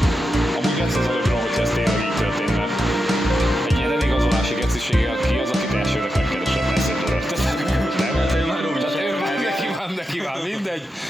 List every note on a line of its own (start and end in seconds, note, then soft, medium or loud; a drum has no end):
0.00 0.11 F3 medium
0.00 4.58 D4 medium
0.00 4.58 F4 medium
0.00 4.58 A#4 medium
0.00 kick loud
0.00 closed hi-hat medium
0.18 0.26 A#3 medium
0.34 0.45 A#1 loud
0.34 0.42 D4 medium
0.34 closed hi-hat medium
0.49 0.57 F4 medium
0.64 0.72 F5 medium
0.64 snare loud
0.64 closed hi-hat medium
0.79 0.91 A#1 loud
0.79 0.87 A#5 medium
0.95 1.06 A#1 loud
0.95 1.27 C5 medium
0.95 1.03 D6 loud
0.95 closed hi-hat medium
1.10 1.18 F6 medium
1.25 1.37 A#1 loud
1.25 1.33 F3 medium
1.25 1.86 D5 loud
1.25 kick medium
1.25 closed hi-hat medium
1.41 1.49 A#3 medium
1.56 1.67 A#1 loud
1.56 1.64 D4 medium
1.56 closed hi-hat medium
1.72 1.83 A#1 medium
1.87 1.98 A#1 loud
1.87 2.19 E5 loud
1.87 1.95 F5 medium
1.87 snare loud
1.87 closed hi-hat medium
2.02 2.10 A#5 medium
2.17 2.29 A1 medium
2.17 2.49 D5 loud
2.17 2.25 D6 medium
2.17 closed hi-hat medium
2.48 2.59 A#1 loud
2.48 2.56 F3 medium
2.48 2.88 A#4 loud
2.48 closed hi-hat medium
2.63 2.71 A#3 medium
2.79 2.90 A#1 medium
2.79 2.87 D4 medium
2.79 closed hi-hat medium
2.89 3.27 A#4 medium
2.94 3.02 F4 medium
3.09 3.17 F5 medium
3.09 snare loud
3.09 closed hi-hat medium
3.24 3.36 A#1 medium
3.24 3.32 A#5 medium
3.30 3.68 C5 medium
3.40 3.51 A#1 loud
3.40 3.48 D6 loud
3.40 closed hi-hat medium
3.55 3.63 F6 medium
3.70 3.82 A#1 loud
3.70 3.78 F3 medium
3.70 4.03 A#4 medium
3.70 kick medium
3.70 closed hi-hat medium
3.86 3.94 A#3 medium
4.01 4.12 A#1 medium
4.01 4.09 D4 medium
4.01 4.62 D5 medium
4.01 closed hi-hat medium
4.16 4.27 A#1 loud
4.32 4.43 A#1 loud
4.32 4.40 F5 medium
4.32 snare loud
4.32 closed hi-hat medium
4.47 4.55 A#5 medium
4.62 4.74 A#1 medium
4.62 4.70 D6 medium
4.62 closed hi-hat medium
4.93 5.04 C2 loud
4.93 5.01 G3 medium
4.93 9.77 D4 medium
4.93 9.77 E4 medium
4.93 9.77 C5 medium
4.93 5.35 C5 loud
4.93 kick loud
4.93 closed hi-hat medium
5.08 5.16 C4 medium
5.23 5.35 C2 loud
5.23 5.31 D4 medium
5.23 closed hi-hat medium
5.34 5.76 D5 loud
5.39 5.47 E4 medium
5.54 5.62 G4 medium
5.54 snare loud
5.54 closed hi-hat medium
5.69 5.81 C2 loud
5.69 5.77 C5 medium
5.74 6.15 E5 loud
5.84 5.96 C2 loud
5.84 5.93 D5 loud
5.84 closed hi-hat medium
6.00 6.08 E5 medium
6.15 6.27 C2 loud
6.15 6.23 G3 medium
6.15 6.44 E5 loud
6.15 kick medium
6.15 closed hi-hat medium
6.30 6.38 C4 medium
6.46 6.57 C2 medium
6.46 6.54 D4 medium
6.46 7.09 E5 loud
6.46 closed hi-hat medium
6.61 6.72 C2 medium
6.76 6.88 C2 loud
6.76 6.84 G4 medium
6.76 snare loud
6.76 closed hi-hat medium
6.92 7.00 C5 medium
7.07 7.18 A#1 medium
7.07 7.15 D5 medium
7.07 7.37 D5 loud
7.07 closed hi-hat medium
7.38 7.49 C2 loud
7.38 7.46 G3 medium
7.38 8.54 E5 loud
7.38 closed hi-hat medium
7.53 7.61 C4 medium
7.68 7.79 C2 loud
7.68 7.76 D4 medium
7.68 closed hi-hat medium
7.84 7.92 E4 medium
7.99 8.07 G4 medium
7.99 snare loud
7.99 closed hi-hat medium
8.14 8.25 C2 medium
8.14 8.22 C5 medium
8.29 8.41 C2 medium
8.29 8.38 D5 loud
8.29 closed hi-hat medium
8.45 8.53 E5 medium
8.54 9.18 D5 loud
8.60 8.68 G3 medium
8.75 8.83 C4 medium
8.91 8.99 D4 medium
9.21 9.29 G4 medium
9.21 9.77 G5 loud
9.37 9.45 C5 medium
9.52 9.60 D5 medium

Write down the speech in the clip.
Amúgy geci ez a LeBron, hogyha ez tényleg így történt, mert egy ilyen eligazolási geciséggel ki az, akit elsőnek megkeresel, persze egy Durantet. Nem? Hát ő már úgy Tehát ő már neki már, neki már mindegy,